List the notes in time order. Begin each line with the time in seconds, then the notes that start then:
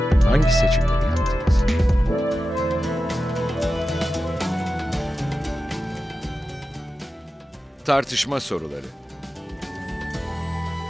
Already playing: B2 E3 G3 D4 E4 G4 A4 B4
0.12 E1, kick
0.21 D5, closed hi-hat
0.42 E5, closed hi-hat
0.74 closed hi-hat
0.81 D5, closed hi-hat
0.88 closed hi-hat
1.05 E2
1.16 C5, closed hi-hat
1.21 E1
1.26 closed hi-hat
1.47 E1 B4, kick
1.59 closed hi-hat
1.68 E2, snare
1.79 E1, kick
1.89 E1, kick, closed hi-hat
2.07 E3 A3 C4 A4 D5
2.12 C4 A4
2.52 C5
2.84 B4
3.15 B4
3.57 D5
3.78 E5
4.20 C5
4.52 B4
4.83 A4
5.23 E3 B3 C4 D4
5.42 B2 E3 G3 D4 E4 D5
5.47 D4 G4
5.88 C5
6.20 B4
6.51 B4
6.93 D5
7.14 E5
7.56 D5
7.88 C5
8.19 B4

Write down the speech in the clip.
hangi seçimleri yaptınız? Tartışma soruları